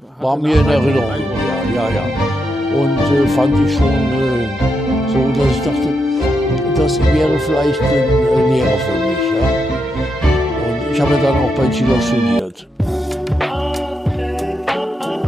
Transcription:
0.53 double bass section G1, cello section G2, french horn section A3, violin section A#4 D5 G5, viola section D5, taiko
0.83 french horn section G3
1.35 double bass section G1, cello section G2, french horn section C4, violin section A#4 D5, viola section C5
1.62 double bass section G1, cello section G2, french horn section A#3, violin section A#4
1.90 double bass section G1, cello section G2, french horn section C4, violin section G4 A#4
2.16 double bass section G1, cello section G2, french horn section D4, viola section A#4, violin section A#4 D5
2.43 french horn section E4
2.96 double bass section G1, cello section G2, french horn section D4, violin section A#4 D5, viola section D5
3.24 double bass section G1, cello section G2, violin section A#4, viola section C5
3.51 double bass section G1, cello section G2, violin section G4 A#4, viola section A#4
3.78 double bass section C2, cello section C3, french horn section A3, viola section C5, violin section C5 F5 G5, taiko
4.06 french horn section G3
4.59 double bass section C2, cello section C3, french horn section C4, viola section A4, violin section C5 F5
4.87 double bass section C2, cello section C3, french horn section A3, violin section C5
5.14 double bass section C2, cello section C3, french horn section A#3, violin section G4 C5
5.40 double bass section C2, cello section C3, french horn section C4, violin section C5 F5
5.67 french horn section D4
6.20 double bass section C2, cello section C3, viola section G4, french horn section G4, violin section C5 F5
6.46 double bass section C2, cello section C3, french horn section F4, violin section C5
6.75 double bass section C2, cello section C3, violin section G4 C5
7.00 double bass section C2, cello section C3, french horn section A4, viola section C5, violin section C5 E5, taiko
7.26 french horn section G4
7.54 french horn section A4
7.81 double bass section C2, cello section C3, viola section A4, french horn section C5, violin section C5 E5
8.09 double bass section C2, cello section C3, french horn section A4, violin section C5
8.35 double bass section C2, cello section C3, violin section A4 C5
8.61 double bass section C2, cello section C3, french horn section A4, viola section C5, violin section C5 E5
8.89 french horn section E4
9.17 french horn section E4
9.42 double bass section C2, cello section C3, viola section A4, violin section C5 E5
9.69 double bass section C2, cello section C3, viola section A#4, violin section C5
9.96 double bass section C2, cello section C3, violin section A4 C5, viola section C5
10.22 double bass section D2, cello section D3, french horn section F#4, viola section A4, violin section A4 D5 E5, taiko
10.50 french horn section E4
10.77 french horn section D4
11.04 double bass section D2, cello section D3, french horn section E4, violin section A4 D5
11.32 double bass section D2, cello section D3, french horn section D4, violin section A4
11.59 double bass section D2, cello section D3, french horn section A3, violin section F#4 A4
11.87 double bass section A#1, cello section A#2, french horn section A#3, violin section A#4 D5 G#5, viola section D5

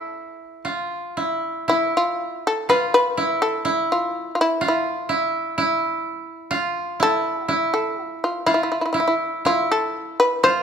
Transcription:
Already playing: koto E4, shamisen A4
0.65 koto F4
1.17 koto E4
1.68 koto E4, shamisen E4
1.97 shamisen F4
2.47 shamisen A4
2.69 koto F4, shamisen B4
2.94 shamisen B4
3.17 koto E4
3.42 shamisen A4
3.65 koto E4
3.92 shamisen F4
4.35 shamisen F4
4.41 shamisen E4
4.61 koto F4
4.68 shamisen E4
5.09 koto E4
5.58 koto E4
6.51 koto F4
7.00 koto E4, shamisen A4
7.48 koto E4, shamisen F4
7.74 shamisen A4
8.04 shamisen F4
8.24 shamisen F4
8.46 shamisen E4, koto F4
8.54 shamisen E4
8.63 shamisen E4
8.72 shamisen E4
8.81 shamisen E4
8.86 shamisen E4
8.93 shamisen E4, koto E4
9.00 shamisen E4
9.08 shamisen E4
9.45 koto E4, shamisen F4
9.72 shamisen A4
10.20 shamisen B4
10.43 koto F4, shamisen C5

